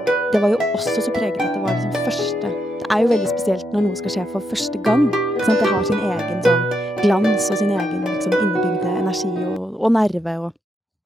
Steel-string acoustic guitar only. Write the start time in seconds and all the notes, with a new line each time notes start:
Already playing: E3
0.06 E2
0.58 G#4
0.85 E3
1.38 D4
1.65 B2
2.19 G#4
2.45 E3
2.98 B3
3.11 D4
3.25 E2
3.78 G#4
4.05 E3
4.59 D4
4.84 B2
5.36 B3
5.49 D4
5.63 G#2
6.15 A2
6.43 B2
6.96 F#4
7.22 D#3
7.76 D#4
8.02 F#2
8.55 F#4
8.81 D#3
9.36 D#4